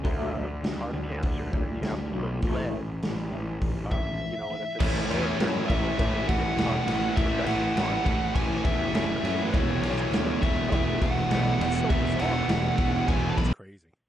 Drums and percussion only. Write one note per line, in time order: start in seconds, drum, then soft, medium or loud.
0.05 kick medium
0.05 open hi-hat soft
0.64 snare medium
0.64 open hi-hat soft
1.23 kick medium
1.23 open hi-hat soft
1.53 kick medium
1.83 snare medium
1.83 open hi-hat soft
2.42 kick medium
2.42 open hi-hat soft
3.03 snare medium
3.03 open hi-hat soft
3.62 kick medium
3.62 open hi-hat soft
3.91 kick medium
4.80 kick loud
4.80 crash loud
5.11 ride medium
5.40 snare loud
5.40 ride loud
5.70 kick medium
5.70 ride medium
5.99 kick loud
5.99 ride loud
6.29 kick medium
6.29 ride medium
6.58 snare loud
6.58 ride loud
6.88 ride medium
7.17 kick loud
7.17 ride loud
7.46 ride medium
7.77 snare loud
7.77 ride loud
8.06 kick medium
8.06 ride medium
8.35 kick loud
8.35 ride loud
8.65 kick loud
8.65 ride medium
8.95 snare loud
8.95 ride loud
9.25 ride medium
9.54 kick loud
9.54 ride loud
9.83 ride medium
10.13 snare loud
10.13 ride loud
10.43 kick medium
10.43 ride medium
10.72 kick medium
10.72 ride loud
11.02 kick medium
11.02 ride medium
11.31 snare loud
11.31 ride loud
11.61 ride medium
11.90 kick loud
11.90 ride loud
12.19 ride medium
12.49 snare loud
12.49 ride loud
12.78 kick medium
12.78 ride medium
13.08 kick medium
13.08 ride loud
13.38 kick medium
13.38 ride medium